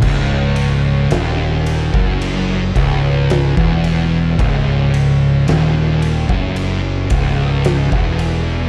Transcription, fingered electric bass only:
\new Staff \with { instrumentName = "Fingered electric bass" } { \clef bass \time 4/4 \key cis \minor \tempo 4 = 55 cis,,4 dis,,8. fis,,8. cis,,8. e,,8. | cis,,4 dis,,8. fis,,8. cis,,8. e,,8. | }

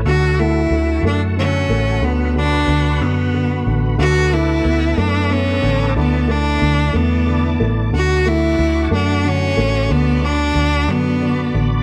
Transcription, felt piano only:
\new Staff \with { instrumentName = "Felt piano" } { \clef bass \time 6/8 \key d \major \tempo 4. = 61 d8 a8 d8 a8 d8 a8 | d8 d8 d8 d8 d8 d8 | d8 a8 b8 a8 b8 d8 | d8 a8 d8 a8 d8 a8 |
d8 a8 d8 a8 d8 a8 | d8 d8 d8 d8 d8 d8 | }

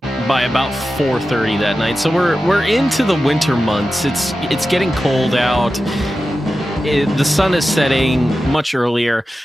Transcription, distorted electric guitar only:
\new Staff \with { instrumentName = "Distorted electric guitar" } { \clef bass \time 4/4 \key c \minor \tempo 4 = 196 <c g c'>8 <c g c'>8 <c g c'>8 <c g c'>8 <c g c'>8 <c g c'>8 <c g c'>8 <g, d g>8 | <g, d g>8 <g, d g>8 <g, d g>8 <g, d g>8 <g, d g>8 <g, d g>8 <g, d g>8 <g, d g>8 | <ees bes ees'>8 <ees bes ees'>8 <ees bes ees'>8 <ees bes ees'>8 <ees bes ees'>8 <ees bes ees'>8 <ees bes ees'>8 <f, c f>8 | <f, c f>8 <f, c f>8 <f, c f>8 <f, c f>8 <f, c f>8 <f, c f>8 <f, c f>8 <f, c f>8 |
<c g c'>8 <c g>8 <c g>8 <c g c'>8 <c g>8 <c g>8 <c g>8 <g, d g>8 | <g, d g>8 <g, d>8 <g, d>8 <g, d g>8 <g, d>8 <g, d>8 <g, d>8 <g, d>8 | <ees bes ees'>8 <ees bes>8 <ees bes>8 <ees bes ees'>8 <ees bes>8 <ees bes>8 <ees bes>8 <f, c f>8 | }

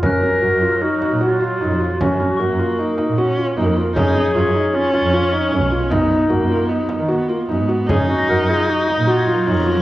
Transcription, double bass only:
\new Staff \with { instrumentName = "Double bass" } { \clef bass \time 5/4 \key fis \major \tempo 4 = 153 fis,16 fis,8 r16 fis,16 fis,8 r4 ais,8 r8. fis,16 eis,8 r16 | fis,16 fis,8 r16 fis,16 fis,8 r4 ais,8 r8. fis,16 eis,8 r16 | fis,16 fis,8 r16 fis,16 fis,8 r4 eis,8 r8. fis,16 b,,8 r16 | fis,16 fis,8 r16 fis,16 fis,8 r4 dis8 r8. fis,16 gis,8 r16 |
fis,16 fis,8 r16 fis,16 fis,8 r4 ais,8 r8. fis,16 eis,8 r16 | }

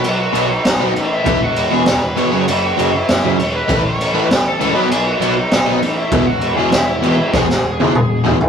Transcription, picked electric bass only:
\new Staff \with { instrumentName = "Picked electric bass" } { \clef bass \time 4/4 \key e \mixolydian \tempo 4 = 197 b,,4 b,,4 b,,8 b,,8 a,,4 | e,,8 e,,8 e,,8 e,,8 e,,8 e,,8 gis,,8 fis,,8 | fis,,4 fis,,4 fis,,8 fis,,8 e,,4 | a,,8 a,,8 a,,8 a,,8 a,,8 a,,8 cis,8 b,,8 |
b,,4 b,,4 b,,8 b,,8 a,,4 | e,,8 e,,8 e,,8 e,,8 e,,8 e,,8 gis,,4 | e,,4 e,,4 e,,8 e,,8 d,4 | }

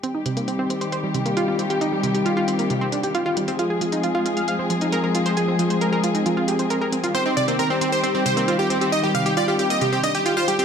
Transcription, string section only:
\new Staff \with { instrumentName = "String section" } { \clef bass \time 4/4 \key c \minor \tempo 4 = 135 << { <ees g g'>1~ | <ees g g'>1 | <f aes aes'>1~ | <f aes aes'>1 |
<ees g g'>1~ | <ees g g'>1 | } \\ { c'1~ | c'1~ | c'1~ | c'1~ |
c'1~ | c'1 | } >> }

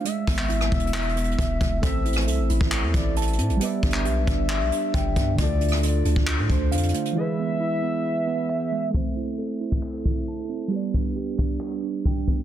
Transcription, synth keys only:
\new Staff \with { instrumentName = "Synth keys" } { \time 4/4 \key a \minor \tempo 4 = 135 r1 | <a a' c'' e''>1 | <g g' b' d''>1 | <d d' f' a'>2. <d d' f' c''>4 |
<e e' gis' b'>1 | <a a' c'' e''>1 | <g g' b' d''>1 | }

